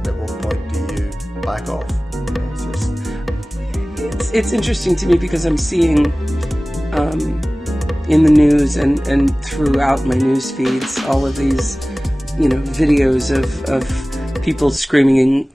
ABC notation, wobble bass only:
X:1
M:4/4
L:1/16
Q:"Swing 16ths" 1/4=130
K:Eblyd
V:1 name="Wobble bass" clef=bass
E,,2 _D,, E,,4 E,,,3 B,,,6 | _A,,,2 _G,,, A,,,4 _A,,3 E,,,2 A,, z A,,,2 | C,,2 B,,, C,,4 G,,,3 G,,,6 | D,,2 C,, D,,4 D,,,3 A,,,6 |
E,,2 _D,, E,,4 E,,,3 B,,,6 | _A,,,2 _G,,, A,,,4 _A,, z8 | C,,2 B,,, C,,4 G,,,3 G,,,6 | D,,2 C,, D,,4 D,,,3 A,,,6 |]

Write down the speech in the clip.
and at what point do you back off? You know, it's, it's it's it's interesting to me because I'm seeing um, in the news and, and throughout my news feeds all of these you know videos of of people screaming